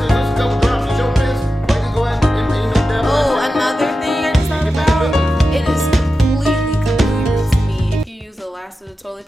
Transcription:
Already playing: C4 D#4 G#4 A#4 D#5
0.09 G#1 G#2 G#3 C#4 F4 G#4 F5, kick, closed hi-hat
0.36 G#1 C#4 F4 G#4 F5, closed hi-hat
0.49 snare
0.62 G#1 C#4 F4 G#4 C#5, kick, snare, closed hi-hat
0.89 G#1 C#4 F4 G#4 F5, closed hi-hat
1.15 G#1 C#4 F4 G#4 F5, kick, closed hi-hat
1.42 G#1, closed hi-hat
1.69 G#1 D#5 G#5, kick, snare, closed hi-hat
1.83 F5 C6
1.95 G#1 F5 A#5, closed hi-hat
2.10 D#5 G#5
2.22 G#1 G#2 D#3 C4 D#4 G#4 D#5, kick, closed hi-hat
2.48 G#1 C4 D#4 G#4 D#5, closed hi-hat
2.75 G#1 C4 D#4 G#4 F5, kick, snare, closed hi-hat
2.89 closed hi-hat
3.01 G#1 C4 D#4 G#4 D#5, closed hi-hat
3.29 C4 D#4 G#4 D#5
3.54 C4 D#4 G#4 D#5
3.80 C4 D#4 G#4 F5
4.07 C4 D#4 G#4 D#5
4.35 D#2 F4, kick, crash
4.61 D#2, ride
4.74 C#4, snare
4.87 D#2 A#3 D#4 A#4, kick, snare, clap, ride
5.13 D#2 F#3 C#4 D#4 F4 C#5, floor tom, ride
5.27 ride
5.40 D#2 D#4, kick, ride
5.66 D#2 D#4 D#5, floor tom, ride
5.80 D#4
5.93 D#2, kick, snare, clap, ride
6.06 floor tom
6.20 G#1 C4, kick, ride
6.45 D#4 D#5, ride
6.73 G#1, ride
6.86 A#3, snare
6.98 G#1 G#3 C4 D#4, kick, snare, clap, ride
7.25 G#1 A#3, floor tom, ride
7.39 ride
7.52 G#1 C4, kick, ride
7.78 G#1, floor tom, ride
7.91 D#4, ride

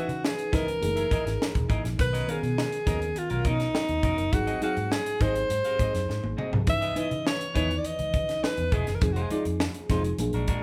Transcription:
Already playing: E3 C#4 D#4 F#4 B4
0.09 C#3, muted clean electric guitar stroke, closed hi-hat
0.24 G#4, muted clean electric guitar stroke, snare
0.38 muted clean electric guitar stroke, closed hi-hat
0.52 C#2 E3 B3 C#4 D#4 E4 G#4 A#4 B4 D#5, kick, snare, closed hi-hat
0.67 muted clean electric guitar stroke, closed hi-hat
0.81 F#1 E3 A3 D#4 G#4, muted clean electric guitar stroke, closed hi-hat
0.88 A#3
0.96 E4 G#4 A#4 E5, closed hi-hat
1.11 E4 G#4 A#4 D#5, kick, closed hi-hat
1.26 G#1, muted clean electric guitar stroke, snare, closed hi-hat
1.41 muted clean electric guitar stroke, snare
1.55 E1, muted clean electric guitar stroke, kick, closed hi-hat
1.69 G#1 E4 G#4 A#4 D#5, kick, closed hi-hat
1.84 A#1, muted clean electric guitar stroke, snare, closed hi-hat
1.98 B1 D#3 B3 C#4 A#4 B4, muted clean electric guitar stroke, kick, closed hi-hat
2.13 C#4 F#4 A#4 D#5, closed hi-hat
2.28 D#3 B3 C#4 F#4 G#4 A#4 F5, closed hi-hat
2.43 B2, muted clean electric guitar stroke, closed hi-hat
2.58 muted clean electric guitar stroke, snare
2.72 muted clean electric guitar stroke, closed hi-hat
2.86 D#2 D#3 B3 C#4 F#4 A#4 D#5, kick, snare, closed hi-hat
3.01 muted clean electric guitar stroke, closed hi-hat
3.15 F4, muted clean electric guitar stroke, closed hi-hat
3.30 B1 C#4 F#4 A#4 F5, closed hi-hat
3.45 B2 C#4 D#4 F#4 A#4 D#5, kick, closed hi-hat
3.60 muted clean electric guitar stroke, snare, closed hi-hat
3.74 muted clean electric guitar stroke, snare
3.89 D#2, muted clean electric guitar stroke, closed hi-hat
4.03 F1 C#4 F#4 A#4 D#5, kick, closed hi-hat
4.18 F#1, muted clean electric guitar stroke, closed hi-hat
4.32 G#1 F#3 C4 D#4 F#4 G#4, muted clean electric guitar stroke, kick, closed hi-hat
4.47 C4 F#4 G#4 D#5, closed hi-hat
4.61 F#3 C4 D#4 F#4 G#4 F5, closed hi-hat
4.77 G#2, muted clean electric guitar stroke, closed hi-hat
4.92 G#4, muted clean electric guitar stroke, snare
5.06 muted clean electric guitar stroke, closed hi-hat
5.20 G#1 F#3 C4 D#4 F#4 G4 G#4 C5 D#5, kick, closed hi-hat
5.27 G#4
5.36 muted clean electric guitar stroke, closed hi-hat
5.50 G#2, muted clean electric guitar stroke, closed hi-hat
5.64 C4 F#4 G#4 F5, closed hi-hat
5.79 G#2 C4 F#4 G#4 D#5, kick, closed hi-hat
5.94 F#2, muted clean electric guitar stroke, snare, closed hi-hat
6.08 G#2, muted clean electric guitar stroke, snare
6.23 G#1, muted clean electric guitar stroke, high tom
6.37 C4 F#4 G#4 D#5, mid tom
6.52 C2, muted clean electric guitar stroke, floor tom
6.66 C#2 E3 C#4 D#4 B4 E5, muted clean electric guitar stroke, kick, closed hi-hat
6.81 B3 E4 G#4 D#5, closed hi-hat
6.95 E3 B3 C#4 D#4 E4 G#4 B4 D#5 E5, closed hi-hat
7.11 C#3, muted clean electric guitar stroke, closed hi-hat
7.25 C#5, muted clean electric guitar stroke, snare
7.39 muted clean electric guitar stroke, closed hi-hat
7.54 E2 D#3 B3 C#4 D#4 E4 G#4 B4 C#5 D#5, kick, closed hi-hat
7.61 E3
7.69 muted clean electric guitar stroke, closed hi-hat
7.78 D5
7.84 D#5, muted clean electric guitar stroke, closed hi-hat
7.99 C#2, muted clean electric guitar stroke, closed hi-hat
8.14 C#3, kick, closed hi-hat
8.29 muted clean electric guitar stroke, snare, closed hi-hat
8.43 B4, muted clean electric guitar stroke, snare
8.57 E2, muted clean electric guitar stroke, closed hi-hat
8.72 E1 B3 E4 G#4 D#5, kick, closed hi-hat
8.87 F#1, muted clean electric guitar stroke, snare, closed hi-hat
8.95 A#4
9.01 F1 F3 C4 D#4 G#4, muted clean electric guitar stroke, kick, closed hi-hat
9.13 F#4 C5, closed hi-hat
9.17 G#3 D#4 F4
9.21 G#4
9.30 F3 G#3 C4 D#4 F4 G#4 D5, closed hi-hat
9.45 F2, muted clean electric guitar stroke, closed hi-hat
9.60 muted clean electric guitar stroke, snare
9.74 muted clean electric guitar stroke, closed hi-hat
9.89 F1 F3 G#3 C4 D#4 F4 G#4 C5, kick, snare, closed hi-hat
10.04 muted clean electric guitar stroke, closed hi-hat
10.18 A#1 F#3 A#3 D4 G#4, muted clean electric guitar stroke, closed hi-hat
10.33 A#1 G#3 D4 F#4 A#4, closed hi-hat
10.48 A#2 G#3 D4 F#4 A#4, kick, closed hi-hat

